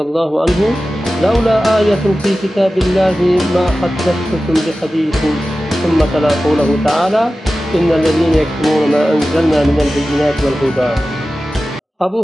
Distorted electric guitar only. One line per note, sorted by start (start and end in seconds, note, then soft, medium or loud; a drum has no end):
0.47 1.04 D3 loud
0.47 1.04 A3 loud
0.47 1.05 D4 loud
1.04 1.33 F3 medium
1.04 1.33 C4 loud
1.04 1.33 F4 medium
1.34 1.62 C3 medium
1.34 1.62 G3 medium
1.34 1.63 C4 medium
1.63 1.91 F3 medium
1.63 1.92 C4 loud
1.63 1.92 F4 loud
1.94 2.16 D3 medium
1.94 2.16 A3 medium
2.80 3.36 D3 medium
2.80 3.37 A3 loud
2.80 3.38 D4 loud
3.37 3.65 F3 medium
3.37 3.66 C4 medium
3.37 3.66 F4 medium
3.65 3.94 C3 medium
3.65 3.95 G3 medium
3.65 3.95 C4 medium
3.96 4.25 F3 medium
3.96 4.25 C4 medium
3.96 4.25 F4 loud
4.26 4.49 D3 medium
4.26 4.49 A3 medium
5.12 5.70 D3 medium
5.12 5.70 A3 medium
5.12 5.70 D4 loud
5.70 5.99 F3 loud
5.70 5.99 C4 medium
5.70 6.00 F4 loud
6.00 6.28 C3 medium
6.00 6.29 G3 medium
6.00 6.28 C4 loud
6.29 6.57 F3 loud
6.29 6.58 C4 loud
6.29 6.58 F4 loud
6.58 6.82 D3 medium
6.58 6.82 A3 medium
7.45 8.03 D3 loud
7.45 8.04 A3 loud
7.45 8.04 D4 loud
8.04 8.33 F3 medium
8.04 8.33 C4 medium
8.04 8.33 F4 loud
8.33 8.62 C3 medium
8.33 8.62 G3 medium
8.33 8.62 C4 medium
8.63 9.21 A3 medium
8.63 9.21 E4 medium
8.63 9.21 A4 loud
9.21 9.48 F3 medium
9.21 9.50 C4 medium
9.21 9.51 F4 loud
9.49 9.78 D3 loud
9.49 9.79 A3 medium
9.49 9.79 D4 loud
9.79 10.07 D3 medium
9.79 10.09 A3 medium
9.83 10.11 D4 loud
10.07 10.36 D3 medium
10.07 10.39 A3 medium
10.11 10.41 D4 medium
10.37 10.67 D3 medium
10.37 10.56 A3 medium
10.41 10.51 D4 loud
10.52 10.68 D4 medium
10.56 10.68 A3 soft
10.68 muted distorted electric guitar stroke soft
10.81 11.09 D4 medium
10.85 11.13 A3 medium
11.09 11.38 D4 medium
11.13 11.42 A3 medium
11.38 11.58 D4 medium
11.43 11.56 A3 medium
11.54 11.79 D3 medium
11.54 11.73 A3 medium
11.58 11.68 D4 medium
11.69 11.79 D4 medium
11.73 11.79 A3 medium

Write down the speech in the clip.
الله عنه لولا آية في كتاب الله ما حدثتكم بحديث ثم تلا قوله تعالى إن الذين يكتمون ما أنزلنا من البينات والهدى أبو